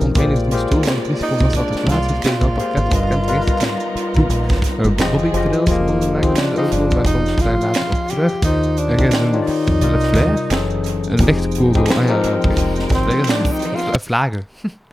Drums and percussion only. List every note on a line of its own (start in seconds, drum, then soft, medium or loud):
0.01 maracas soft
0.15 kick loud
0.15 closed hi-hat medium
0.15 maracas medium
0.36 maracas soft
0.51 closed hi-hat medium
0.71 kick medium
0.71 maracas soft
0.83 finger snap medium
0.83 closed hi-hat medium
0.83 maracas medium
0.87 finger snap medium
0.87 snare loud
1.05 maracas soft
1.21 open hi-hat medium
1.38 kick medium
1.38 maracas soft
1.53 kick medium
1.53 closed hi-hat medium
1.53 maracas medium
1.73 snare soft
1.73 maracas soft
1.87 kick medium
1.87 closed hi-hat medium
1.91 snare soft
2.09 maracas medium
2.22 finger snap medium
2.22 closed hi-hat medium
2.22 maracas medium
2.26 finger snap medium
2.26 snare loud
2.41 kick medium
2.41 maracas soft
2.59 closed hi-hat medium
2.77 maracas soft
2.91 kick loud
2.91 closed hi-hat medium
2.91 maracas medium
3.12 maracas soft
3.28 closed hi-hat medium
3.48 kick medium
3.48 maracas soft
3.60 finger snap medium
3.60 snare loud
3.60 closed hi-hat medium
3.60 maracas medium
3.64 finger snap medium
3.80 maracas soft
3.97 closed hi-hat medium
4.14 kick medium
4.14 maracas soft
4.30 closed hi-hat medium
4.30 maracas medium
4.49 kick medium
4.49 snare soft
4.49 maracas soft
4.62 kick medium
4.62 snare soft
4.62 closed hi-hat medium
4.84 maracas soft
4.98 finger snap medium
4.98 snare loud
4.98 closed hi-hat medium
4.98 maracas medium
5.02 finger snap medium
5.19 maracas soft
5.34 closed hi-hat medium
5.53 maracas soft
5.66 kick loud
5.66 closed hi-hat medium
5.66 maracas medium
5.88 maracas soft
6.01 closed hi-hat medium
6.01 maracas soft
6.23 kick medium
6.23 maracas soft
6.36 finger snap medium
6.36 snare loud
6.36 closed hi-hat medium
6.36 maracas medium
6.39 finger snap medium
6.56 maracas soft
6.72 closed hi-hat medium
6.90 kick medium
6.90 maracas soft
7.05 kick medium
7.05 closed hi-hat medium
7.05 maracas medium
7.26 snare soft
7.26 maracas soft
7.38 kick medium
7.38 snare soft
7.38 closed hi-hat medium
7.38 maracas soft
7.61 maracas medium
7.74 finger snap medium
7.74 snare loud
7.74 closed hi-hat medium
7.74 maracas medium
7.77 finger snap medium
7.92 kick medium
7.92 maracas soft
8.08 closed hi-hat medium
8.08 maracas soft
8.29 maracas soft
8.42 kick loud
8.42 closed hi-hat medium
8.42 maracas medium
8.63 maracas soft
8.77 closed hi-hat medium
8.77 maracas medium
8.99 kick medium
8.99 maracas soft
9.11 finger snap medium
9.11 snare loud
9.11 closed hi-hat medium
9.11 maracas medium
9.14 finger snap medium
9.33 maracas soft
9.47 open hi-hat medium
9.67 kick medium
9.67 maracas soft
9.81 closed hi-hat medium
9.81 maracas medium
10.01 snare soft
10.01 maracas soft
10.14 kick medium
10.14 snare soft
10.14 closed hi-hat medium
10.14 maracas soft
10.37 maracas soft
10.50 finger snap medium
10.50 snare loud
10.50 closed hi-hat medium
10.50 maracas medium
10.54 finger snap medium
10.70 maracas soft
10.84 closed hi-hat medium
10.84 maracas soft
11.04 maracas soft
11.17 kick loud
11.17 closed hi-hat medium
11.17 maracas medium
11.38 maracas soft
11.51 closed hi-hat medium
11.51 maracas medium
11.73 kick medium
11.73 maracas soft
11.86 finger snap medium
11.86 closed hi-hat medium
11.86 maracas medium
11.90 finger snap medium
11.90 snare loud
12.07 maracas soft
12.24 closed hi-hat medium
12.41 kick medium
12.41 maracas soft
12.56 kick medium
12.56 closed hi-hat medium
12.56 maracas medium
12.76 snare soft
12.76 maracas soft
12.89 kick medium
12.89 closed hi-hat medium
12.89 maracas medium
12.94 snare soft
13.11 maracas medium
13.24 finger snap medium
13.24 closed hi-hat medium
13.24 maracas medium
13.29 finger snap medium
13.29 snare loud
13.45 kick medium
13.45 maracas soft
13.59 closed hi-hat medium
13.59 maracas soft
13.79 maracas soft